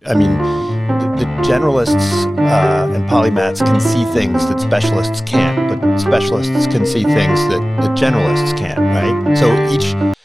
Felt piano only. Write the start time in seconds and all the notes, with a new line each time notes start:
0.15 D4
0.39 F4
0.89 C4
1.38 F4
1.87 D4
2.11 F4
2.38 D4
2.62 G4
3.11 D4
3.36 A#4
3.60 C4
3.85 E4
4.34 C4
4.83 E4
5.33 C4
5.57 E4
5.82 D4
6.06 G4
6.55 D4
6.80 A#4
7.04 D4
7.29 F4
7.78 C4
8.26 F4
8.77 D4
9.02 F4
9.26 D4
9.50 G4
10.01 D4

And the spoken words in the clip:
I mean, the, the generalists uh, and polymaths can see things that specialists can't, but specialists can see things that, that generalists can't, right? So, each